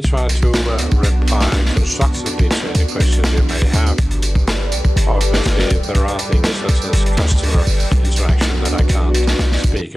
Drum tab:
HH |xxx-x-x-x-x-x-x-|xxx-x-x-xxx-o-x-|xxx-x-x-x-x-x-x-|xxx-x-x-xxx-o---|
TB |x-xxx-xxx-xxx-xx|x-xxx-xxx-xxx-xx|x-xxx-xxx-xxx-xx|x-xxx-xxx-xxx-xx|
SD |----o------ooo--|----o-----o-----|----o------ooo--|----o-----o-----|
BD |o--o---o------o-|o--o-------o-o--|o--o---o------o-|o--o-------o-o--|

HH |xxx-x-x-x-x-x-x-|
TB |x-xxx-xxx-xxx-xx|
SD |----o------ooo--|
BD |o--o---o------o-|